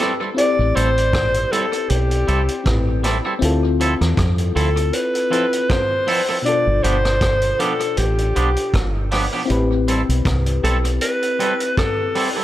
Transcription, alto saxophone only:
Already playing: A4
0.38 D5
0.76 C5
1.52 A4
1.90 G4
4.56 A4
4.93 B4
5.69 C5
6.46 D5
6.83 C5
7.60 A4
7.98 G4
10.64 A4
11.02 B4
11.78 A4

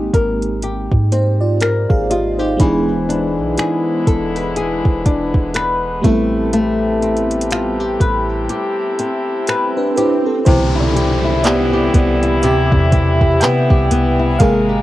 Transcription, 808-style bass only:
0.14 G#1
0.92 G#2
1.90 G#1
2.60 E1
3.38 B1
4.07 E1
4.85 E1
5.06 E1
5.34 E1
6.04 A1
8.00 A1
10.47 C2
11.94 C2
12.43 D2
12.72 E2
13.42 C3
13.70 C2
13.91 C2
14.40 G#1

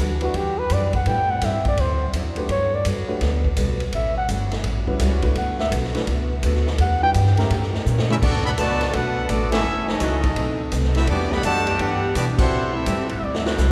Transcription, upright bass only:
0.00 D2
0.34 E2
0.70 F#2
1.06 A2
1.42 G2
1.78 D2
2.13 E2
2.49 G2
2.85 F#2
3.09 muted upright bass stroke
3.21 D2
3.57 B1
3.93 A1
4.29 G1
4.64 A1
5.00 C#2
5.36 D2
5.72 B1
6.08 C#2
6.43 D2
6.79 E2
7.15 G2
7.51 A2
7.86 A#2
8.22 D2
8.58 C#2
8.94 B1
9.29 A1
9.64 F#1
10.01 C#2
10.36 B1
10.72 C2
11.08 E2
11.44 F#2
11.79 G2
12.15 B2
12.51 A2
12.87 E2
12.98 C2
13.10 A1
13.22 D2
13.58 C2

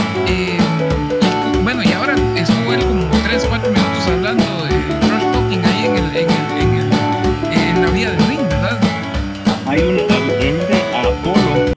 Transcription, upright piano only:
Already playing: E4
0.14 F#4
0.47 A4
0.58 A4
0.79 B4
0.91 A4
1.10 B4
1.21 A4
1.53 F#4
1.73 E4
1.85 D4
2.16 F#4
2.36 E4
2.67 F#4
2.80 F#4
2.99 A4
3.10 A4
3.31 B4
3.43 A4
3.63 B4
3.75 A4
4.06 F#4
4.26 F#4
4.37 E4
4.69 F#4
4.89 E4
5.21 F#4
5.53 A4
5.63 A4
5.83 B4
5.95 A4
6.15 B4
6.27 A4
6.53 A4
6.58 F#4
6.90 D4
7.22 F#4
7.42 E4
7.75 F#4
8.06 A4
8.17 A4
8.37 C#5
9.76 B4
9.96 G#4
10.28 B4
10.60 C#5
10.71 C#5
11.03 B4
11.23 A4
11.54 B4

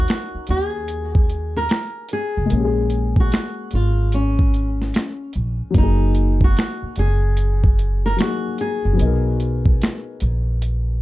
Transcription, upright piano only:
Already playing: F#3 C#4 D#4 A#4
2.46 G#3 A#3
2.53 C#4
2.57 G4
2.64 G#4
5.70 F#3
5.74 A#3 D#4
5.82 G#4
8.16 F#3 A#3
8.21 D#4 G#4
8.93 F#3 B3
9.01 D#4
9.05 A#4

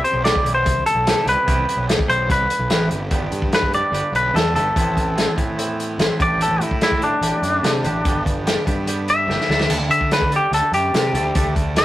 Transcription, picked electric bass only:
0.13 B1
0.44 B1
0.66 C2
0.95 B1
1.26 C2
1.47 C2
1.77 B1
2.09 B1
2.30 C2
2.59 B1
2.70 A1
2.91 G1
3.11 G1
3.21 G1
3.32 G2
3.92 G1
4.12 B1
4.34 E2
4.54 G1
4.76 A1
5.37 A2
5.98 A1
6.20 A1
6.50 A1
6.60 A2
7.21 A1
7.42 F#2
7.63 C3
7.84 A1
8.05 G1
8.67 G2
9.28 G1
9.49 D2
9.70 D2
9.79 D2
9.89 D3
10.51 D2
10.72 F#2
10.93 C3
11.13 D2
11.35 D2

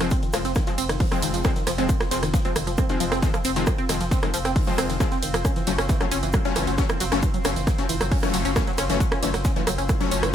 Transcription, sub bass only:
0.00 F1
0.34 F1
0.45 F1
0.78 F1
0.89 F1
1.23 F1
1.34 F1
1.67 F1
1.78 F1
2.12 F1
2.23 F1
2.56 F1
2.67 F1
3.00 F1
3.12 F1
3.45 F1
3.56 F1
3.89 F1
4.00 F1
4.34 F1
4.45 F1
4.78 F1
4.89 F1
5.23 F1
5.34 F1
5.67 F#1
5.78 F#1
6.11 F#1
6.23 F#1
6.56 F#1
6.67 F#1
7.00 F#1
7.12 F#1
7.45 F#1
7.56 F#1
7.89 F#1
8.01 F#1
8.34 F#1
8.45 F#1
8.78 F#1
8.89 F#1
9.23 F#1
9.34 F#1
9.67 F#1
9.78 F#1
10.11 F#1
10.23 F#1

